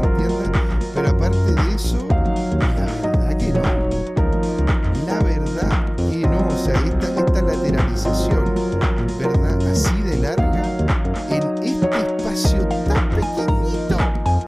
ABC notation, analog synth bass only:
X:1
M:4/4
L:1/16
Q:"Swing 16ths" 1/4=116
K:Db
V:1 name="Analog synth bass" clef=bass
G,,, z2 G,,, z B,,, z2 G,,3 D,, z2 B,,, z | E,, z2 E,, z G,, z4 E,,,4- E,,, z | D,, z2 D,, z F,, z2 A,,, z2 A,,, z2 F,, z | A,,, z2 A,,, z C,, z3 G,,, z A,,,2 A,,,3 |
G,,, z2 G,,, z B,,, z2 G,,3 D,, z2 B,,, z | E,, z2 E,, z G,, z8 z2 | D,, z2 D,, z F,, z2 A,,, z2 A,,, z2 F,, z |]